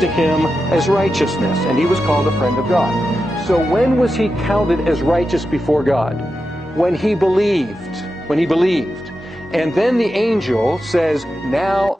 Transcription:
Already playing: D#2 D#3 F#3 A#3 D#4 G#4 A#4 D#5 G#5 A#5
0.04 D#4
0.13 F1 F2 D3 F3 G#3 D4 G#4 A#4 A#5
0.25 F3
0.35 D4
0.45 A#4
0.56 D5
0.66 G#5
0.76 G#4 A#4 G#5
0.87 D4
0.96 F#1 F#2 D#3 F#3 A#3 D#4 A#4 A#5
1.08 F#3
1.18 D#4
1.29 A#4
1.40 D#5
1.50 F#5
1.59 A#4 B4 B5
1.71 D#4
1.80 G#1 G#2 G#3 B3 F#4 C#5 C#6
1.92 D#3
2.02 D#4
2.13 B4
2.33 F#5
2.43 B4 B5
2.55 D#4
2.64 A#1 A#2 D3 G#3 D4 F4 A#4 A#5
2.75 F3
2.86 D4
3.07 D5
3.18 F5
3.27 G#4 G#5
3.38 D4
3.48 D#2 A#2 D#3 F#3 D#4 F#4 F#5
3.59 F#3
3.70 F#4
3.76 F4 F5
3.80 D#5
3.91 F#5
4.02 F#4 D#5 F#5
4.13 F#4
4.23 D#4
4.33 A#1 A#2 A#3 B4 B5
4.45 A#3
4.56 D#4
4.66 F#4
4.77 A#4 D#5 A#5
4.88 F#5
4.99 F#4
5.10 D#4
5.21 A#2 F3 D4
5.28 A#2 F3
5.37 A#2
5.43 A#2 D4
5.51 A#2 A#4
5.59 A#2
5.64 A#2 D5
5.74 A#2 F5
5.81 A#2
5.85 A#2 A#4
5.90 D#3
5.94 A#2 A#3 D4
5.99 D#4
6.03 F#4
6.07 D#2 D#3 A#3 D#4 A#4 D#5 F#5 F#6
6.72 G#5
6.76 F2
6.81 A#3
6.85 D4
6.90 F2 G#3 D4 G#4 D5 A#5
6.94 F1 D4 G#4 G#6
7.57 G#5
7.62 F#2
7.67 A#3
7.71 D#4
7.75 F#2 F#4 F#5 A#6
7.79 F#1 F#3 D#4 F#4 D#5
8.22 F5
8.64 F#3 D#4 D#5
9.33 F#2
9.38 A#3
9.42 C#4
9.47 F#4 A#4 A#5
9.51 F#3 C#4 F#4 C#5
10.15 G#2 B5
10.22 B3
10.27 C#4
10.31 G#2 F4
10.35 G#1 F3 B3 F4 B4 C#6 B6
10.99 A#2 B5
11.07 A#3
11.12 C#4
11.16 A#2 F#4
11.21 A#1 F#3 A#3 F#4 A#4 A#5 A#6
11.62 G#5

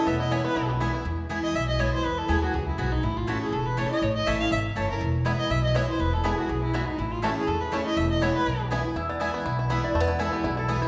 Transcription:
Already playing: E4
0.06 E1 E2 B3 E5
0.20 E4 D#5
0.31 E3 G#3 B3 E4 B4 C#5 G#5
0.45 B3 B4
0.56 B1 B2 E4
0.69 B3
0.80 E3 G#3 B3 E4 B4 G#5
0.93 B3 E4
1.05 E2
1.29 E3 G#3 B3 E4 B4 G#5
1.43 D#5
1.54 B1 B2 E5
1.68 D#5
1.79 E3 G#3 B3 E4 B4 C#5 G#5
1.93 C5
2.04 E2 B4
2.18 A4
2.28 D#2 E3 G#3 B3 E4 G#4 B4 G#5
2.43 F#4
2.54 C#2 F#2 G#4
2.67 E4
2.78 B1 G#2 B3 E4 F#4 B4 G#5
2.92 D#4
3.03 A1 A2 E4
3.17 F4
3.27 E3 A3 C#4 E4 F#4 C#5 A5
3.41 G#4
3.52 E1 E2 A4
3.66 B4
3.77 E3 A3 C#4 E4 C#5 A5
3.90 C#4 E4 D#5
4.02 A1 A2 C#5
4.15 D#5
4.26 A1 E3 A3 C#4 E4 C#5 E5 A5
4.39 C#4 E4 F5
4.51 G#1 E2 E5
4.75 F#1 E3 A3 C#4 E4 C#5 A5
4.89 C#4 E4 A#4
5.01 E1 E2
5.25 E3 G#3 B3 E4 B4 G#5
5.39 D#5
5.50 B1 B2 E5
5.63 D#5
5.74 E3 G#3 B3 E4 B4 C#5 G#5
5.88 B3 E4 C5
5.99 E1 E2 B4
6.13 A4
6.24 E3 G#3 B3 E4 G#4 B4 G#5
6.38 F#4
6.49 B1 F#2 G#4
6.63 E4
6.73 G#2 B3 E4 F#4 B4 G#5
6.87 D#4
6.98 A1 A2 E4
7.11 F4
7.22 E3 A3 C#4 E4 F#4 C#5 A5
7.36 G#4
7.47 E2 A4
7.61 B4
7.71 E3 A3 C#4 E4 C#5 A5
7.85 D#5
7.97 E1 E2 E5
8.11 D#5
8.21 E3 G#3 B3 E4 B4 C#5 G#5
8.36 B4
8.46 B1 B2
8.70 E3 G#3 B3 E4 B4 G#5
8.84 B3 E4
8.95 E2 E4 E5
9.09 B3 D5
9.20 E3 G#3 B3 E4 B4 E5 G#5
9.34 B3
9.45 B1 B2 E4
9.59 E4
9.70 E3 G#3 B3 E4 B4 E5 G#5
9.84 E4 D5
9.94 E2 A3 E5
10.00 B3
10.08 E4
10.19 E3 G#3 B3 E4 A4 B4 G#5
10.33 B3 G4
10.44 B1 B2 E4 G#4
10.57 E4 A4
10.68 E3 G#3 B3 E4 B4 G#5
10.82 E4 C5

